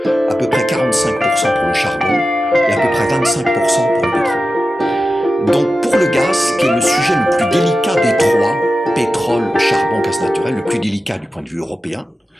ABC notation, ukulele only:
X:1
M:4/4
L:1/8
Q:"Swing" 1/4=89
K:Dm
V:1 name="Ukulele"
[DAc] [Dc] [DAc] [Dc] [DAc] [Dc] [DFAc] [DFc] | [DFGB] [DFB] [DFGB] [DFB] [DFGB] [DFB] [DFGB] [DFB] | [DFAc] [DFc] [DFAc] [DFc] [DFAc] [DFc] [DFAc] [DFc] | [DFGB] [DFB] [DFG] [DFB] [DFGB] [DFB] [DFGB] [DFB] |]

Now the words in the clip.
à peu près 45% pour le charbon et à peu près 25% pour le pétrole. Donc pour le gaz, qui est le sujet le plus délicat des trois, pétrole, charbon, gaz naturel, le plus délicat du point de vue européen,